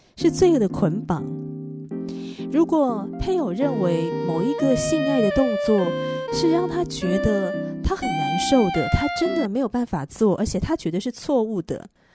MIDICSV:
0, 0, Header, 1, 3, 480
1, 0, Start_track
1, 0, Tempo, 489396
1, 191, Time_signature, 7, 3, 24, 8
1, 9272, End_track
2, 0, Start_track
2, 0, Title_t, "Soprano saxophone"
2, 0, Program_c, 0, 64
2, 3543, Note_on_c, 0, 70, 91
2, 4503, Note_on_c, 0, 75, 99
2, 4517, Note_off_c, 0, 70, 0
2, 5205, Note_on_c, 0, 74, 100
2, 5219, Note_off_c, 0, 75, 0
2, 5675, Note_on_c, 0, 72, 90
2, 5689, Note_off_c, 0, 74, 0
2, 6150, Note_off_c, 0, 72, 0
2, 6156, Note_on_c, 0, 70, 84
2, 6674, Note_off_c, 0, 70, 0
2, 6884, Note_on_c, 0, 74, 89
2, 7552, Note_off_c, 0, 74, 0
2, 7872, Note_on_c, 0, 79, 100
2, 8574, Note_on_c, 0, 77, 94
2, 8589, Note_off_c, 0, 79, 0
2, 9043, Note_on_c, 0, 76, 93
2, 9058, Note_off_c, 0, 77, 0
2, 9272, Note_off_c, 0, 76, 0
2, 9272, End_track
3, 0, Start_track
3, 0, Title_t, "Reed electric piano"
3, 0, Program_c, 1, 4
3, 199, Note_on_c, 1, 58, 63
3, 200, Note_on_c, 1, 51, 66
3, 202, Note_on_c, 1, 62, 63
3, 204, Note_on_c, 1, 60, 65
3, 204, Note_on_c, 1, 65, 76
3, 580, Note_off_c, 1, 51, 0
3, 580, Note_off_c, 1, 58, 0
3, 581, Note_off_c, 1, 62, 0
3, 582, Note_off_c, 1, 60, 0
3, 582, Note_off_c, 1, 65, 0
3, 685, Note_on_c, 1, 58, 57
3, 685, Note_on_c, 1, 65, 63
3, 689, Note_on_c, 1, 60, 54
3, 690, Note_on_c, 1, 62, 55
3, 693, Note_on_c, 1, 51, 60
3, 1000, Note_off_c, 1, 58, 0
3, 1000, Note_off_c, 1, 65, 0
3, 1002, Note_off_c, 1, 60, 0
3, 1003, Note_off_c, 1, 62, 0
3, 1004, Note_off_c, 1, 51, 0
3, 1161, Note_on_c, 1, 60, 53
3, 1162, Note_on_c, 1, 51, 60
3, 1162, Note_on_c, 1, 67, 66
3, 1164, Note_on_c, 1, 62, 53
3, 1165, Note_on_c, 1, 58, 53
3, 1800, Note_off_c, 1, 51, 0
3, 1800, Note_off_c, 1, 60, 0
3, 1800, Note_off_c, 1, 67, 0
3, 1801, Note_off_c, 1, 58, 0
3, 1801, Note_off_c, 1, 62, 0
3, 1872, Note_on_c, 1, 57, 66
3, 1875, Note_on_c, 1, 67, 80
3, 1876, Note_on_c, 1, 53, 68
3, 1878, Note_on_c, 1, 63, 63
3, 1880, Note_on_c, 1, 60, 67
3, 2257, Note_off_c, 1, 57, 0
3, 2258, Note_off_c, 1, 67, 0
3, 2259, Note_off_c, 1, 53, 0
3, 2260, Note_off_c, 1, 63, 0
3, 2261, Note_off_c, 1, 60, 0
3, 2340, Note_on_c, 1, 67, 69
3, 2343, Note_on_c, 1, 57, 56
3, 2346, Note_on_c, 1, 53, 62
3, 2347, Note_on_c, 1, 60, 55
3, 2348, Note_on_c, 1, 63, 58
3, 2668, Note_off_c, 1, 67, 0
3, 2670, Note_off_c, 1, 57, 0
3, 2671, Note_off_c, 1, 53, 0
3, 2672, Note_off_c, 1, 60, 0
3, 2672, Note_off_c, 1, 63, 0
3, 2832, Note_on_c, 1, 60, 57
3, 2834, Note_on_c, 1, 57, 59
3, 2834, Note_on_c, 1, 63, 57
3, 2836, Note_on_c, 1, 67, 66
3, 2837, Note_on_c, 1, 53, 62
3, 3073, Note_on_c, 1, 77, 52
3, 3475, Note_off_c, 1, 60, 0
3, 3476, Note_off_c, 1, 57, 0
3, 3476, Note_off_c, 1, 63, 0
3, 3477, Note_off_c, 1, 67, 0
3, 3478, Note_off_c, 1, 53, 0
3, 3520, Note_off_c, 1, 77, 0
3, 3549, Note_on_c, 1, 58, 66
3, 3549, Note_on_c, 1, 62, 65
3, 3551, Note_on_c, 1, 51, 76
3, 3552, Note_on_c, 1, 60, 67
3, 3552, Note_on_c, 1, 65, 80
3, 3935, Note_off_c, 1, 58, 0
3, 3935, Note_off_c, 1, 62, 0
3, 3936, Note_off_c, 1, 51, 0
3, 3937, Note_off_c, 1, 60, 0
3, 3937, Note_off_c, 1, 65, 0
3, 4034, Note_on_c, 1, 58, 59
3, 4036, Note_on_c, 1, 51, 61
3, 4037, Note_on_c, 1, 60, 58
3, 4040, Note_on_c, 1, 62, 56
3, 4040, Note_on_c, 1, 67, 67
3, 4355, Note_off_c, 1, 58, 0
3, 4356, Note_off_c, 1, 51, 0
3, 4356, Note_off_c, 1, 60, 0
3, 4358, Note_off_c, 1, 62, 0
3, 4358, Note_off_c, 1, 67, 0
3, 4511, Note_on_c, 1, 58, 56
3, 4513, Note_on_c, 1, 65, 69
3, 4515, Note_on_c, 1, 50, 57
3, 4516, Note_on_c, 1, 51, 62
3, 4517, Note_on_c, 1, 60, 57
3, 5154, Note_off_c, 1, 58, 0
3, 5155, Note_off_c, 1, 65, 0
3, 5156, Note_off_c, 1, 50, 0
3, 5156, Note_off_c, 1, 51, 0
3, 5157, Note_off_c, 1, 60, 0
3, 5722, Note_on_c, 1, 60, 57
3, 5725, Note_on_c, 1, 65, 69
3, 5726, Note_on_c, 1, 58, 61
3, 5726, Note_on_c, 1, 62, 55
3, 5730, Note_on_c, 1, 51, 59
3, 6038, Note_off_c, 1, 60, 0
3, 6040, Note_off_c, 1, 58, 0
3, 6040, Note_off_c, 1, 62, 0
3, 6040, Note_off_c, 1, 65, 0
3, 6042, Note_off_c, 1, 51, 0
3, 6196, Note_on_c, 1, 51, 62
3, 6201, Note_on_c, 1, 62, 56
3, 6202, Note_on_c, 1, 58, 58
3, 6202, Note_on_c, 1, 60, 61
3, 6204, Note_on_c, 1, 67, 74
3, 6836, Note_off_c, 1, 51, 0
3, 6838, Note_off_c, 1, 60, 0
3, 6838, Note_off_c, 1, 62, 0
3, 6839, Note_off_c, 1, 58, 0
3, 6840, Note_off_c, 1, 67, 0
3, 6900, Note_on_c, 1, 62, 68
3, 6903, Note_on_c, 1, 64, 78
3, 6903, Note_on_c, 1, 65, 81
3, 6907, Note_on_c, 1, 55, 69
3, 6907, Note_on_c, 1, 60, 68
3, 7290, Note_off_c, 1, 62, 0
3, 7291, Note_off_c, 1, 64, 0
3, 7291, Note_off_c, 1, 65, 0
3, 7293, Note_off_c, 1, 55, 0
3, 7293, Note_off_c, 1, 60, 0
3, 7390, Note_on_c, 1, 62, 58
3, 7392, Note_on_c, 1, 55, 63
3, 7393, Note_on_c, 1, 64, 75
3, 7394, Note_on_c, 1, 60, 60
3, 7396, Note_on_c, 1, 52, 63
3, 7712, Note_off_c, 1, 55, 0
3, 7712, Note_off_c, 1, 62, 0
3, 7713, Note_off_c, 1, 64, 0
3, 7714, Note_off_c, 1, 52, 0
3, 7714, Note_off_c, 1, 60, 0
3, 7863, Note_on_c, 1, 62, 62
3, 7865, Note_on_c, 1, 55, 57
3, 7866, Note_on_c, 1, 64, 61
3, 7867, Note_on_c, 1, 65, 71
3, 7869, Note_on_c, 1, 60, 61
3, 8509, Note_off_c, 1, 62, 0
3, 8510, Note_off_c, 1, 55, 0
3, 8510, Note_off_c, 1, 64, 0
3, 8511, Note_off_c, 1, 65, 0
3, 8512, Note_off_c, 1, 60, 0
3, 9072, Note_on_c, 1, 60, 60
3, 9075, Note_on_c, 1, 64, 61
3, 9075, Note_on_c, 1, 65, 71
3, 9077, Note_on_c, 1, 55, 58
3, 9077, Note_on_c, 1, 62, 60
3, 9272, Note_off_c, 1, 55, 0
3, 9272, Note_off_c, 1, 60, 0
3, 9272, Note_off_c, 1, 62, 0
3, 9272, Note_off_c, 1, 64, 0
3, 9272, Note_off_c, 1, 65, 0
3, 9272, End_track
0, 0, End_of_file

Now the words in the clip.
是罪恶的捆绑。如果配偶认为某一个性爱的动作是让他觉得他很难受的，他真的没有办法做，而且他觉得是错误的，